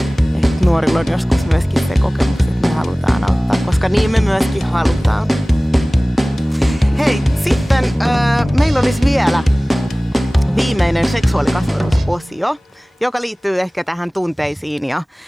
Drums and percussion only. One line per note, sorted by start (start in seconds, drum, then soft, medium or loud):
0.18 kick loud
0.18 ride medium
0.43 kick medium
0.43 snare loud
0.43 ride medium
0.63 kick loud
0.63 ride medium
0.87 snare loud
0.87 ride medium
1.07 ride medium
1.31 kick loud
1.31 snare loud
1.31 ride medium
1.51 kick loud
1.51 ride medium
1.76 snare loud
1.76 ride medium
1.96 kick medium
1.96 ride medium
2.20 kick medium
2.20 snare loud
2.20 ride medium
2.40 kick loud
2.40 ride medium
2.64 snare loud
2.64 ride medium
2.84 ride medium
3.08 kick medium
3.08 snare loud
3.08 ride medium
3.28 kick loud
3.28 ride medium
3.53 snare loud
3.53 ride medium
3.72 kick medium
3.72 ride medium
3.97 kick medium
3.97 snare loud
3.97 ride medium
4.16 kick loud
4.16 ride medium
4.41 snare loud
4.41 ride medium
4.61 ride medium
4.85 kick medium
4.85 snare loud
4.85 ride medium
5.05 kick loud
5.05 ride medium
5.30 snare loud
5.30 ride medium
5.49 kick medium
5.49 ride medium
5.73 kick loud
5.73 snare loud
5.73 ride medium
5.93 kick loud
5.93 ride medium
6.18 snare loud
6.18 ride medium
6.38 ride medium
6.62 kick medium
6.62 snare loud
6.62 ride medium
6.82 kick loud
6.82 ride medium
7.07 snare loud
7.07 ride medium
7.26 kick medium
7.26 ride medium
7.50 kick medium
7.50 snare loud
7.50 ride medium
7.70 kick loud
7.70 snare medium
7.83 snare medium
8.05 high tom medium
8.14 mid tom medium
8.39 floor tom loud
8.49 floor tom medium
8.58 kick loud
8.58 crash loud
8.83 snare loud
8.83 ride medium
9.02 kick medium
9.02 ride medium
9.27 snare loud
9.27 ride medium
9.46 kick loud
9.46 ride medium
9.70 snare loud
9.70 ride soft
9.90 ride medium
10.15 snare loud
10.15 ride medium
10.34 kick loud
10.34 ride medium
10.59 snare loud
10.59 ride medium
10.79 kick medium
10.79 ride medium
11.03 snare loud
11.03 ride medium
11.23 kick loud
11.23 ride medium
11.47 snare loud
11.47 ride medium
11.68 snare medium
11.80 high tom medium
11.92 kick loud
11.92 crash medium